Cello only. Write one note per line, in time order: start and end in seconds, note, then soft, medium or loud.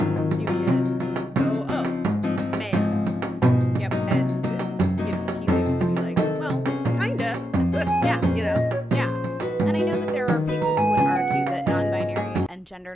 0.00 0.13 D#3 medium
0.16 0.60 D#3 medium
0.67 1.26 C3 medium
1.36 1.95 C#3 medium
2.05 2.63 G#2 medium
2.74 2.88 G#2 medium
2.92 3.35 G#2 medium
3.42 4.01 B2 medium
4.11 4.69 C3 medium
4.80 5.38 F#2 medium
5.48 5.63 F2 medium
5.66 5.80 C3 medium
5.81 6.13 F3 medium
6.17 6.48 D#3 medium
6.49 6.81 C3 medium
6.85 7.44 A#2 medium
7.54 7.98 F2 medium
8.02 8.18 A#2 medium
8.23 8.52 F2 medium
8.55 8.85 A#2 medium
8.91 9.50 A#2 medium
9.60 10.19 G#2 medium
10.29 10.73 D#3 medium
10.77 10.93 G#2 medium
10.97 11.27 C#3 medium
11.31 11.60 C#3 medium
11.66 12.25 C#3 medium
12.36 12.46 F#2 medium